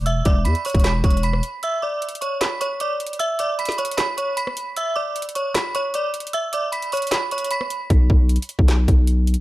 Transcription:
Already playing: E1
0.06 E5 E6, closed hi-hat
0.25 E1 D5 D6, kick, closed hi-hat
0.45 E2 B5 B6, closed hi-hat
0.55 closed hi-hat
0.65 C#5 C#6, closed hi-hat, open hi-hat
0.70 closed hi-hat
0.74 E1, kick, closed hi-hat
0.79 closed hi-hat
0.84 B5 B6, snare, clap, closed hi-hat
1.04 E1 C#5 C#6, kick, closed hi-hat
1.10 closed hi-hat
1.17 closed hi-hat
1.23 B5 B6, closed hi-hat
1.33 cross-stick
1.43 closed hi-hat
1.63 E5 E6, closed hi-hat
1.82 D5 D6
2.02 closed hi-hat
2.09 closed hi-hat
2.15 closed hi-hat
2.21 C#5 C#6, closed hi-hat
2.41 B5 B6, snare, clap, closed hi-hat
2.61 C#5 C#6, closed hi-hat
2.80 D5 D6, closed hi-hat
3.00 closed hi-hat
3.07 closed hi-hat
3.13 closed hi-hat
3.19 E5 E6, closed hi-hat
3.39 D5 D6, closed hi-hat
3.59 B5 B6, closed hi-hat
3.65 snare, closed hi-hat
3.72 closed hi-hat
3.78 C#5 C#6, closed hi-hat
3.85 closed hi-hat
3.91 closed hi-hat
3.97 B5 B6, snare, clap, closed hi-hat
4.17 C#5 C#6, closed hi-hat
4.37 B5 B6, closed hi-hat
4.47 cross-stick
4.57 closed hi-hat
4.76 E5 E6, closed hi-hat
4.96 D5 D6
5.16 closed hi-hat
5.22 closed hi-hat
5.29 closed hi-hat
5.35 C#5 C#6, closed hi-hat
5.55 B5 B6, snare, clap, closed hi-hat
5.75 C#5 C#6, closed hi-hat
5.94 D5 D6, closed hi-hat
6.14 closed hi-hat
6.20 closed hi-hat
6.27 closed hi-hat
6.33 E5 E6, closed hi-hat
6.53 D5 D6, closed hi-hat
6.72 B5 B6, closed hi-hat
6.82 closed hi-hat
6.92 C#5 C#6, closed hi-hat, open hi-hat
6.97 closed hi-hat
7.02 closed hi-hat
7.07 closed hi-hat
7.11 B5 B6, snare, clap, closed hi-hat
7.31 C#5 C#6, closed hi-hat
7.38 closed hi-hat
7.44 closed hi-hat
7.51 B5 B6, closed hi-hat
7.61 cross-stick
7.70 closed hi-hat
7.90 B1, kick, closed hi-hat
8.10 B1, kick
8.29 closed hi-hat
8.36 closed hi-hat
8.42 closed hi-hat
8.49 closed hi-hat
8.59 B1, kick
8.68 snare, clap, closed hi-hat
8.88 B1, kick, closed hi-hat
9.07 closed hi-hat
9.27 closed hi-hat
9.34 A1, closed hi-hat

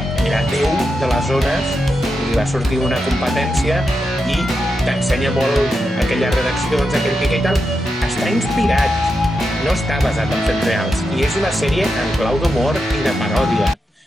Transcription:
Already playing: F#1 F#2 C#3
0.01 D#5
0.16 B1 F#2 C#3 E5, kick, crash
0.32 D5
0.48 F#2 C#3 F#3 F#5, crash
0.63 G#5, kick
0.79 E2 F#2 C#3 A5, snare, crash
1.10 E2 F#2 C#3, kick, crash
1.25 F#5
1.40 F#1 F#2 C#3 F#3 E5, kick, crash
1.57 D5
1.72 F#1 F#2 C#3 C#5, crash
1.88 B4, kick
2.02 F#1 F#2 C#3 F#3 A4, snare, crash
2.34 F#1 F#2 C#3, kick, crash
2.64 B1 F#2 C#3, kick, crash
2.81 D5
2.95 F#2 C#3 F#3 E5, crash
3.11 F#5, kick
3.26 E2 F#2 C#3 A5, snare, crash
3.41 G#5
3.55 C#2 F#2 C#3 F#5, kick, crash
3.71 E5
3.87 B1 B2 F#3 B3 D5, kick, crash
4.02 C#5
4.18 B1 B2 F#3 E5, crash
4.34 F5, kick
4.48 B1 B2 F#3 B3 F#5, snare, crash
4.59 G#5
4.69 F#5
4.79 B1 B2 F#3 E5, kick, crash
4.94 D5
5.09 E2 B2 F#3 C#5, kick, crash
5.26 B4
5.40 B2 F#3 B3 C#5, crash
5.56 E5, kick
5.70 A2 B2 F#3 D5, snare, crash
5.85 C#5
6.00 A2 B2 F#3 B4, kick, crash
6.15 A4
6.31 B1 B2 F#3 B3 B4, kick, crash
6.48 D4
6.62 B1 B2 F#3 F#4, crash
6.78 B4, kick
6.93 B1 B2 F#3 B3 D5, snare, crash
7.24 B1 B2 F#3, kick, crash
7.55 E2 B2 F#3, kick, crash
7.85 B2 F#3 B3, crash
8.02 kick
8.16 A2 B2 F#3 F#5, snare, crash
8.46 G#1 B2 F#3 G#5, snare
8.64 floor tom
8.77 A1 A2 E3 A3 C#4 E4, kick, crash
9.08 A1 A2 E3, crash
9.24 kick
9.38 A1 A2 E3 A3 C#4 E4 F#5, snare, crash
9.69 A1 A2 E3 A3 C#4 E4, kick, crash
10.00 D2 A2 E3 A3 C#4 E4, kick, crash
10.29 A2 E3 A3 E5, crash
10.46 kick
10.60 F#2 A2 E3 A3 C#4 E4, snare, crash
10.91 F#2 A2 E3 A3 C#4 E4, kick, crash
11.22 A1 A2 E3 A3 C#4 E4, kick, crash
11.52 A1 A2 E3, crash
11.68 kick
11.83 A1 A2 E3 A3 C#4 E4, snare, crash
12.13 A1 A2 E3 A3 C#4 E4, kick, crash
12.44 D2 A2 E3 A3 C#4 E4, kick, crash
12.74 A2 E3 A3, crash
12.90 kick
13.04 F#2 A2 E3 A3 C#4 E4 F#5, snare, crash
13.35 F#2 A2 E3 A3 C#4 E4 G#5, kick, crash
13.65 E1 E2 B2 E3 G#3 B3 E4, kick, crash

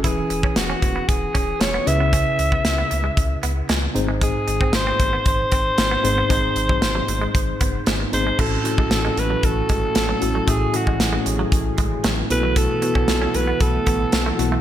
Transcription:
0.04 E1 E3 C#4 E4 G#4 B4, kick, closed hi-hat
0.30 E1, muted clean electric guitar stroke, closed hi-hat
0.43 C#4, kick
0.56 E1 F#4, snare, closed hi-hat
0.70 C#4
0.82 E1, muted clean electric guitar stroke, kick, closed hi-hat
0.96 B3
1.08 E1 G#4, kick, closed hi-hat
1.35 D#1 C#4, kick, closed hi-hat
1.60 E1 C#5, snare, closed hi-hat
1.74 B3
1.86 C#2 C#3 C#4 E4 G#4 B4 E5, muted clean electric guitar stroke, closed hi-hat
2.00 B3
2.13 C#4, kick, closed hi-hat
2.39 C#2, muted clean electric guitar stroke, closed hi-hat
2.52 B3, kick
2.65 C#2, snare, closed hi-hat
2.78 B3
2.91 C#2, muted clean electric guitar stroke, closed hi-hat
3.04 G#3
3.17 C#2, kick, closed hi-hat
3.43 C#2 B3, closed hi-hat
3.69 C#2 G#3, snare, closed hi-hat
3.82 muted clean electric guitar stroke
3.94 G#1 G#2 C4 D#4 G#4 C5, closed hi-hat
4.08 G#3
4.21 G#3 G#4, kick, closed hi-hat
4.48 G#1, muted clean electric guitar stroke, closed hi-hat
4.61 C4, kick
4.73 G#1 C5, snare, closed hi-hat
4.87 C4
5.00 G#1, muted clean electric guitar stroke, kick, closed hi-hat
5.13 B3
5.26 G#1 C5, kick, closed hi-hat
5.52 G#1 C4, kick, closed hi-hat
5.78 G#1, snare, closed hi-hat
5.91 B3
6.03 G#1 G#2 C4 D#4 G#4 C5, muted clean electric guitar stroke, closed hi-hat
6.18 B3
6.29 G#1 G#3 C4 D#4 G#4 C5, kick, closed hi-hat
6.56 G#1, muted clean electric guitar stroke, closed hi-hat
6.69 F#3, kick
6.82 G#1, snare, closed hi-hat
6.95 F#3
7.08 G#1, muted clean electric guitar stroke, closed hi-hat
7.21 G#3
7.35 G#1, kick, closed hi-hat
7.61 F#1 B3, kick, closed hi-hat
7.86 G#1 G#3, snare, closed hi-hat
8.00 muted clean electric guitar stroke
8.12 G#1 C4 D#4 G#4 C5, closed hi-hat
8.27 G#3
8.38 A1 A2 E3 A3 C#4 E4 F#4 A4, kick, crash
8.64 C#4 E4 F#4 A4, muted clean electric guitar stroke, closed hi-hat
8.78 A1 G#3, kick
8.91 A1, snare, closed hi-hat
9.05 G#3
9.17 A1 B4, muted clean electric guitar stroke, closed hi-hat
9.30 F#3
9.43 A1 A4, kick, closed hi-hat
9.69 G#1 G#3, kick, closed hi-hat
9.95 A1, snare, closed hi-hat
10.09 F#3
10.21 A1 C#4 E4 F#4 A4, muted clean electric guitar stroke, closed hi-hat
10.35 F#3
10.46 A1 A2 A3 C#4 E4 F#4 G#4 A4, kick, closed hi-hat
10.73 C#4 E4 F#4 G#4, muted clean electric guitar stroke, closed hi-hat
10.87 A1 G#3, kick
11.00 A1, snare, closed hi-hat
11.13 G#3
11.26 A1, muted clean electric guitar stroke, closed hi-hat
11.39 F#3
11.52 A1, kick, closed hi-hat
11.78 G#1 G#3, kick, closed hi-hat
12.04 A1 F#3, snare, closed hi-hat
12.18 muted clean electric guitar stroke
12.30 B1 B2 A3 B3 E4 F#4 A4 B4, closed hi-hat
12.43 F#3
12.56 B3 A4, kick, closed hi-hat
12.82 B3 E4 F#4 B4, muted clean electric guitar stroke, closed hi-hat
12.95 B1 C#4, kick
13.08 B1, snare, closed hi-hat
13.22 C#4
13.34 B1 B4, muted clean electric guitar stroke, closed hi-hat
13.47 B3
13.60 B1 A4, kick, closed hi-hat
13.87 A1 B3, kick, closed hi-hat
14.12 B1, snare, closed hi-hat
14.26 A3
14.38 B1 B2 B3 E4 F#4 A4, muted clean electric guitar stroke, closed hi-hat
14.52 A3

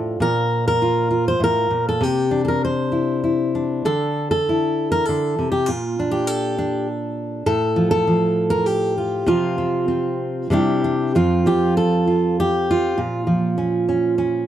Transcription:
Already playing: A2 F3 D4 F4 A4
0.20 A#2 A#4
0.68 A#4
0.82 F4
1.11 F4
1.28 C5
1.40 A2 A#4
1.70 A#2
1.89 A4
2.01 C3 G4
2.31 D4
2.45 A4 A#4
2.65 C5
2.92 E4
3.24 E4
3.55 D4
3.85 D3 A4
4.31 A4
4.49 E4
4.92 A#4
5.05 D3 A4
5.39 C3
5.52 G4
5.66 A#2 F4
5.99 D4
6.11 G4
6.27 A4
6.58 D4
7.46 A2 A4
7.76 F3
7.91 A4
8.07 F3
8.50 A#4
8.66 G4
8.98 F4
9.26 C3 F3 C4 F4
9.58 C4
9.88 C4
10.50 C3 G3 D4 E4 G4
10.84 D4
11.15 F2 F3 C4 F4
11.46 F3 G4
11.77 A4
12.08 F4
12.40 G4
12.71 F4
12.98 A#2
13.27 F3
13.58 C#4
13.89 C#4
14.18 C#4

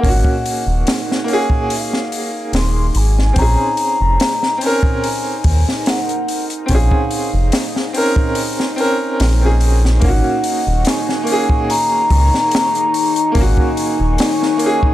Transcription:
Already playing: D#4 G#4 F#5
0.00 G#1 A#3, kick
0.04 C#4, open hi-hat
0.08 F#4
0.25 kick
0.46 open hi-hat
0.66 D#1
0.87 snare, open hi-hat
1.12 snare
1.24 A#3
1.28 C#4, open hi-hat
1.33 G#4
1.50 kick
1.70 F5, open hi-hat
1.93 snare
2.12 open hi-hat
2.53 D#1 C6, snare, open hi-hat
2.95 G#1 G#5, open hi-hat
3.19 snare
3.33 A#1 C4, kick, open hi-hat
3.38 C#4 A#5
3.42 G#4
3.77 open hi-hat
4.01 F1
4.20 snare, open hi-hat
4.43 snare
4.58 C4, open hi-hat
4.62 C#4 G#5
4.66 A#4
4.83 kick
5.04 open hi-hat
5.44 D#2, kick, open hi-hat
5.69 snare
5.86 F#5, snare, open hi-hat
6.09 closed hi-hat
6.28 open hi-hat
6.50 closed hi-hat
6.66 A#1 C4, kick, open hi-hat
6.70 C#4 F5
6.75 G#4
6.91 kick
7.11 open hi-hat
7.33 F1
7.52 snare, open hi-hat
7.76 snare
7.93 C4 C#4, open hi-hat
7.97 A#4
8.16 kick
8.35 open hi-hat
8.60 snare
8.76 C4 C#4, open hi-hat
8.80 A#4
9.20 A#1, snare, open hi-hat
9.41 C4 C#4
9.45 G#4
9.61 open hi-hat
9.85 snare
10.00 G#1 A#3 D#4 F#5 C#6, kick, open hi-hat
10.04 C#4
10.08 F#4
10.44 open hi-hat
10.67 D#1
10.85 G#5, snare, open hi-hat
11.09 snare
11.23 A#3, open hi-hat
11.28 C#4
11.32 G#4
11.50 kick
11.69 A#5, open hi-hat
12.10 C#2, kick, open hi-hat
12.34 snare
12.51 snare, open hi-hat
12.75 closed hi-hat
12.94 open hi-hat
13.16 closed hi-hat
13.32 G#1 A#3, kick, open hi-hat
13.36 C#4 G#5
13.40 F#4
13.57 kick
13.77 open hi-hat
14.00 D#1
14.18 snare, open hi-hat
14.43 snare
14.57 A#3, open hi-hat
14.62 C#4
14.66 G#4
14.83 kick

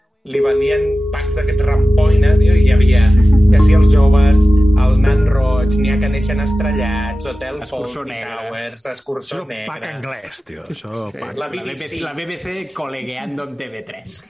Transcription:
0.35 G#1 D#2 G#4
3.59 D#4
4.49 G#3
5.07 G#4
5.29 A#5
6.11 D#4
6.34 A#4

